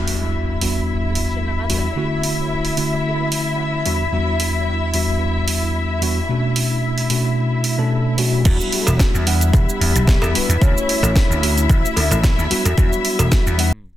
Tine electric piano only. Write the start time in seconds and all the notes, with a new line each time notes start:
Already playing: E2 G3 B3 D4 F#4
0.61 E2 G3 B3 D4 F#4
1.69 E2 G3 B3 D4 F#4
1.95 D3 A3 C#4 E4 F#4
2.76 D3 A3 C#4 E4 F#4
3.85 E2 G3 B3 D4 F#4
4.11 E2 G3 B3 D4 F#4
4.93 E2 G3 B3 D4 F#4
6.02 E2 G3 B3 D4 F#4
6.29 B2 A3 C#4 D4 F#4
7.09 B2 A3 C#4 D4 F#4
7.78 B2 A3 C#4 D4 A4
8.18 B2 A3 C#4 D4 F#4
8.45 G3 B3 D4 F#4
9.26 G3 B3 D4 F#5
10.34 G3 B3 D4 F#4
10.61 A3 C#4 E4 F#4
11.42 A3 C#4 E4 F#4
12.50 G3 B3 D4 F#4
12.77 G3 B3 D4 F#4
13.58 G3 B3 D4 F#5